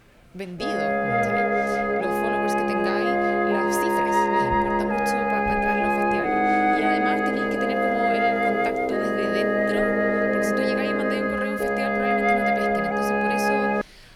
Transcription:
0.60 6.25 C#2 soft
0.60 1.97 G#3 soft
0.60 1.97 G#4 soft
0.60 1.10 C#5 soft
0.60 2.02 F5 soft
1.08 1.58 A#4 soft
1.56 2.03 G#4 soft
2.00 4.85 G#3 soft
2.00 4.90 F4 soft
2.00 4.84 G#4 soft
2.00 3.04 G#5 medium
3.03 3.53 F5 soft
3.51 4.92 A#5 medium
4.88 6.21 G#3 soft
4.88 6.21 G#4 soft
4.88 5.35 A#4 soft
4.88 6.22 G#5 soft
5.34 5.79 G#4 soft
5.80 6.26 F4 soft
6.22 11.33 C2 soft
6.22 8.61 G#3 soft
6.22 7.30 D#4 soft
6.22 8.62 G#4 soft
6.22 7.27 F#5 medium
7.56 8.05 C5 soft
7.56 8.94 F5 medium
8.03 8.47 A#4 soft
8.48 8.93 G#4 soft
8.91 11.55 G#3 soft
8.91 9.38 F#4 soft
8.91 11.55 G#4 soft
8.91 11.17 D#5 soft
9.37 9.84 G#4 soft
9.82 10.28 A#4 soft
10.28 11.58 C5 soft
11.58 13.81 C#2 soft
11.58 12.88 G#3 soft
11.58 12.87 G#4 soft
11.58 13.81 G#4 soft
11.58 12.93 F5 medium
12.89 13.81 G#3 soft
12.89 13.81 G#4 soft
12.89 13.81 G#5 medium

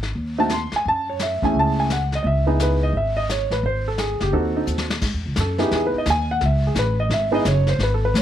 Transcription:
0.00 0.12 G#1 medium
0.00 snare soft
0.15 0.68 D#2 medium
0.15 brush sweep soft
0.38 0.49 A3 medium
0.38 0.49 C4 medium
0.38 0.49 D#4 medium
0.38 0.50 F#4 medium
0.38 0.51 A5 medium
0.49 0.73 C6 medium
0.49 snare medium
0.49 hi-hat pedal soft
0.72 muted upright bass stroke soft
0.72 snare soft
0.76 0.87 G#5 medium
0.85 1.38 F#2 medium
0.85 1.08 A5 medium
0.85 brush sweep soft
1.10 1.21 C#5 medium
1.19 1.43 E5 medium
1.19 snare medium
1.19 hi-hat pedal soft
1.42 1.54 E2 medium
1.42 1.87 A3 medium
1.42 1.87 C#4 medium
1.42 1.88 E4 medium
1.42 1.88 G#4 medium
1.42 1.56 G#5 medium
1.42 kick soft
1.54 2.20 C#2 medium
1.54 brush sweep soft
1.59 1.79 A5 medium
1.80 1.91 G#5 medium
1.90 2.13 F#5 medium
1.90 snare soft
1.90 hi-hat pedal medium
2.12 2.21 D#5 medium
2.12 snare soft
2.23 2.90 C#2 medium
2.23 2.25 D#5 medium
2.23 2.47 E5 medium
2.23 brush sweep soft
2.47 2.91 B3 medium
2.47 2.91 D#4 medium
2.47 2.91 E4 medium
2.47 2.92 G#4 medium
2.60 2.82 B4 medium
2.60 snare medium
2.60 hi-hat pedal medium
2.83 2.94 D#5 medium
2.93 3.46 G#1 medium
2.93 brush sweep soft
2.97 3.17 E5 medium
3.17 3.28 D#5 medium
3.29 3.51 C#5 medium
3.29 snare medium
3.29 hi-hat pedal medium
3.50 3.62 A1 medium
3.50 3.64 B4 medium
3.50 snare soft
3.63 4.16 G#1 medium
3.63 3.86 C5 medium
3.63 brush sweep soft
3.88 3.99 A4 medium
3.98 4.20 G#4 medium
3.98 snare medium
3.98 hi-hat pedal medium
4.20 4.32 F#1 medium
4.20 4.33 G4 medium
4.20 snare soft
4.32 4.65 D#2 medium
4.32 4.85 C4 medium
4.32 4.55 D#4 medium
4.32 4.85 F#4 medium
4.32 4.85 A4 medium
4.32 brush sweep soft
4.57 4.63 D#4 medium
4.67 4.99 D#2 medium
4.67 hi-hat pedal medium
4.78 snare medium
4.90 snare medium
5.01 5.15 G#2 medium
5.01 brush sweep soft
5.01 kick medium
5.01 snare soft
5.01 crash medium
5.14 5.25 E2 medium
5.26 5.36 C#2 medium
5.36 5.70 F#2 medium
5.36 snare medium
5.36 hi-hat pedal soft
5.40 5.60 A4 medium
5.58 6.03 B3 medium
5.58 6.04 D#4 medium
5.58 6.03 E4 medium
5.58 5.72 G4 medium
5.58 5.73 G#4 medium
5.58 snare soft
5.71 5.92 E2 medium
5.71 5.84 G#4 medium
5.71 brush sweep soft
5.71 snare soft
5.87 5.96 B4 medium
5.94 muted upright bass stroke soft
5.98 6.08 D#5 medium
6.06 6.40 D#2 medium
6.06 snare medium
6.06 hi-hat pedal medium
6.10 6.30 G#5 loud
6.31 6.42 F#5 medium
6.41 6.74 C#2 medium
6.41 brush sweep soft
6.41 snare soft
6.46 6.65 E5 medium
6.67 6.77 G#4 medium
6.75 7.09 A1 medium
6.75 snare medium
6.75 hi-hat pedal medium
6.79 6.99 B4 medium
7.00 7.11 D#5 medium
7.09 7.43 G#1 medium
7.09 brush sweep soft
7.09 snare soft
7.14 7.33 E5 medium
7.32 7.43 B3 medium
7.32 7.44 D#4 medium
7.32 7.44 E4 medium
7.32 7.44 G#4 medium
7.32 7.46 D#5 medium
7.45 7.78 F#1 medium
7.45 7.68 C#5 medium
7.45 snare medium
7.45 hi-hat pedal medium
7.67 7.80 C5 medium
7.67 snare soft
7.79 8.13 G#1 medium
7.79 brush sweep soft
7.79 snare soft
7.83 7.93 B4 medium
7.94 8.04 A4 medium
8.05 8.15 B4 medium
8.14 8.21 A1 loud
8.14 8.21 C#5 medium
8.14 snare medium
8.14 hi-hat pedal soft

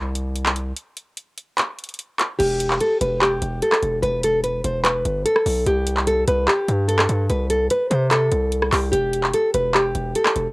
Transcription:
0.00 0.73 C2 loud
0.15 closed hi-hat medium
0.36 closed hi-hat medium
0.46 clap loud
0.56 closed hi-hat medium
0.77 closed hi-hat medium
0.97 closed hi-hat medium
1.17 closed hi-hat medium
1.38 closed hi-hat medium
1.58 clap loud
1.58 closed hi-hat medium
1.79 closed hi-hat medium
1.84 closed hi-hat medium
1.89 closed hi-hat medium
1.94 closed hi-hat medium
1.99 closed hi-hat medium
2.19 clap medium
2.19 closed hi-hat medium
2.39 2.79 E1 loud
2.39 2.78 G4 loud
2.39 closed hi-hat medium
2.39 crash loud
2.60 closed hi-hat medium
2.70 clap medium
2.80 2.99 A4 medium
2.80 closed hi-hat medium
3.01 3.40 E1 loud
3.01 3.19 B4 medium
3.01 closed hi-hat medium
3.21 3.60 G4 medium
3.21 clap loud
3.42 3.61 E1 loud
3.42 closed hi-hat medium
3.62 4.01 A4 medium
3.62 closed hi-hat medium
3.72 cross-stick loud
3.72 clap loud
3.83 4.02 E1 loud
3.83 closed hi-hat medium
4.03 4.62 E1 loud
4.03 4.21 B4 loud
4.03 closed hi-hat medium
4.23 4.42 A4 medium
4.23 closed hi-hat medium
4.44 4.62 B4 medium
4.44 closed hi-hat medium
4.64 5.03 E1 loud
4.64 4.82 C5 medium
4.64 closed hi-hat medium
4.84 5.23 B4 medium
4.84 clap loud
4.84 closed hi-hat medium
5.05 5.25 G1 loud
5.05 closed hi-hat medium
5.26 5.64 A4 medium
5.26 closed hi-hat medium
5.36 cross-stick loud
5.46 5.66 B1 loud
5.46 open hi-hat medium
5.66 6.25 C2 loud
5.66 6.05 G4 loud
5.66 closed hi-hat medium
5.87 closed hi-hat medium
5.97 clap medium
6.07 6.25 A4 medium
6.07 closed hi-hat medium
6.28 6.47 C2 loud
6.28 6.46 B4 medium
6.28 closed hi-hat medium
6.48 6.86 G4 medium
6.48 clap loud
6.68 7.08 G2 loud
6.68 closed hi-hat medium
6.88 7.27 A4 medium
6.88 closed hi-hat medium
6.99 cross-stick loud
6.99 clap loud
7.09 7.29 G2 loud
7.09 closed hi-hat medium
7.30 7.69 C2 loud
7.30 7.48 B4 loud
7.30 closed hi-hat medium
7.50 7.68 A4 medium
7.50 closed hi-hat medium
7.70 7.89 B4 loud
7.70 closed hi-hat medium
7.90 8.30 C3 loud
7.90 8.09 C5 medium
7.90 closed hi-hat medium
8.11 8.69 A4 medium
8.11 clap loud
8.11 closed hi-hat medium
8.32 8.71 C2 loud
8.32 closed hi-hat medium
8.52 closed hi-hat medium
8.62 cross-stick loud
8.72 8.92 C2 loud
8.72 8.90 G4 medium
8.72 clap medium
8.72 open hi-hat medium
8.92 9.32 E1 loud
8.92 9.31 G4 loud
8.92 closed hi-hat medium
9.13 closed hi-hat medium
9.24 clap medium
9.34 9.52 A4 medium
9.34 closed hi-hat medium
9.54 9.93 E1 loud
9.54 9.72 B4 medium
9.54 closed hi-hat medium
9.74 10.13 G4 medium
9.74 clap loud
9.95 10.15 E1 loud
9.95 closed hi-hat medium
10.15 10.53 A4 medium
10.15 closed hi-hat medium
10.26 cross-stick loud
10.26 clap loud
10.36 10.53 E1 loud
10.36 closed hi-hat medium

